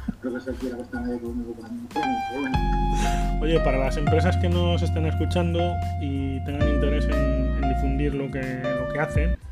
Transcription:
1.96 G#5
2.03 G5
2.53 F1 D#3 G3 G#3 C4 F4 G#5
3.05 F5
3.56 D#5
4.07 F2 F5
5.59 F5
6.59 A#1 D3 G#3 A#3 C4 D5
6.63 F4
7.12 D#5
7.63 F5
8.64 D5
9.15 A#1

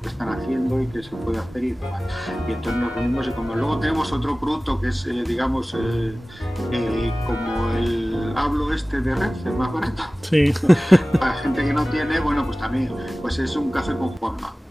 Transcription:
0.09 C#2
0.26 F#3 A#3 C#4 D#4 F4
0.37 D#2
0.66 A#1
0.94 C#2
1.12 F#3 A#3 C#4 D#4 F4
1.22 F2
1.51 D#2
1.81 F#2 F3 A#3 C#4 G#4
1.99 F#3 C#4 F4 A#4
2.09 F2 A#3 F4 F#4 C#5
2.26 F#3 A#3 C#4 D#4 F4 F#4 A#4 D#5, muted upright bass stroke
2.38 D#2
2.67 G#1 D#4 A#4 B4 F#5
2.85 muted upright bass stroke
2.96 B1 B3 F#4 A#4 D#5
3.14 B3 F#4 A#4 D#5
3.24 C#2 B3 F4 A4 C#5
3.42 A3 E4 F4 B4
3.53 A1 A3 E4 F4 B4
3.71 F#3 G#3 A#3 C#4 F4
3.81 F#1
4.11 A#1
4.29 muted upright bass stroke
4.41 G#1
4.68 F#1
4.97 C#2
5.25 D#2
5.35 C#2
5.44 B1
5.54 F#2
5.72 E3 G#3 A#3 C#4 F#4
5.82 A#2
6.11 B2
6.29 muted upright bass stroke
6.40 F#2 F#3 B3 D#4 G#4
6.57 D#3 F#3 G#3 B3 C#4 D#4 F#4 A#4
6.70 B1 A#3 D#4 F#4 C#5
6.86 D#3 G#3 B3 C#4 F#4 G#4 D#5
6.98 A#1
7.27 G#1 D#4 A#4 B4 F#5
7.45 F#4 B4 D#5 G#5
7.56 F#1
7.73 D3 G#3 B3 C#4 F4
7.85 C#2
7.94 B1
8.03 G#1
8.11 G#1 D3 G#3 B3 C#4 F4
8.39 F#1
8.69 G#1
8.98 A#1
9.16 F#3 G#3 A#3 C#4 F4
9.27 F2
9.45 F#3 G#3 A#3 D4 F#4
9.56 A#2
9.83 G#2
10.01 muted upright bass stroke
10.12 F#2
10.40 F2
10.70 D#2 F3 A#3 C#4 G#4
10.88 F#3 C#4 D#4 A#4
10.99 C#2
11.16 A#3 D#4 F#4 C#5
11.25 B1 C#4 F#4 A#4 D#5
11.44 F#3 A#3 C#4 D#4 F4 A#4
11.55 A#1 A#3 D#4 F#4 C#5
11.85 G#1 G#3 D#4 F#4 B4
12.14 F#1 F#3 B3 D#4 A#4
12.32 F3 B3 D4 A4
12.43 G1
12.71 A1
12.81 G1
12.89 F1 F#3 G#3 A#3 C#4 F4
13.01 C#2
13.30 D#2
13.46 F#3 G#3 A#3 C#4 F4
13.58 F2
13.86 F#2 F#3 G#3 A#3 C#4 F4

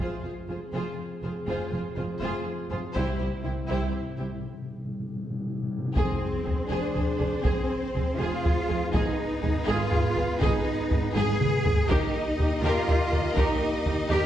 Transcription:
0.00 C4 F4 G#4 C5, taiko
0.23 F1 F2 F4 G#4 C5
0.49 F1 F2 F4 G#4 C5
0.73 F1 F2 F4 G#4 C5
1.23 F1 F2 F4 G#4 C5
1.47 F1 F2 F4 G#4 C5
1.71 F1 F2 F4 G#4 C5
1.95 F1 F2 F4 C5
1.99 G#4
2.19 F1 F2 F4 C5
2.24 G#4
2.71 F1 F2 F4 G#4 C5
2.94 C2 C4 E4 G4 C5, taiko
3.04 C3
3.18 C2 C3 E4 G4 C5
3.27 C3
3.35 C3
3.42 C2 C3 E4 G4 C5
3.47 C2 C3
3.56 C3
3.64 C3
3.68 C2 E4 G4 C5
3.79 C3
3.87 C3
3.94 C3
4.02 C3
4.09 C3
4.16 C2 C3 E4 G4 C5
4.24 C3
4.32 C3
4.39 C3
4.47 C3
4.54 C3
4.62 C3
4.71 C3
4.78 C3
4.85 C3
4.92 C3
5.00 C3
5.09 C3
5.16 C3
5.23 C3
5.30 C3
5.39 C3
5.46 C3
5.55 C3
5.63 C3
5.71 C3
5.79 C3
5.86 C3
5.94 F1 F2 C4 G#4 C5, taiko
6.44 F1 G#4, taiko low
6.69 F1 D4 G#4
6.94 F1 G#4, taiko low
7.19 F1 G#4, taiko low
7.43 F1 C4 G#4, taiko
7.95 F1 G#4, taiko low
8.19 F1 F4 G#4
8.45 F1 G#4, taiko low
8.68 F1 G#4, taiko low
8.93 G#1 B3 D#4 G#4 B4, taiko
9.43 G#1 G#4, taiko low
9.66 G#1 F4 G#4
9.91 G#1 G#4, taiko low
10.16 G#1 G#4, taiko low
10.40 G#1 D#4 G#4, taiko
10.90 G#1 G#4, taiko low
11.14 G#1 G#4, taiko high
11.41 G#1 G#4, taiko mid
11.64 G#1 G#4, taiko low
11.89 D#2 A#3 D#4 G4 A#4 D#5, taiko
12.38 D#2 G4 A#4, taiko low
12.63 D#2 F4 G4 A#4
12.87 D#2 G4 A#4, taiko low
13.12 D#2 G4 A#4, taiko low
13.34 D#2 D#4 G4 A#4, taiko
13.86 D#2 G4 A#4, taiko low
14.10 D#2 G4 A#4

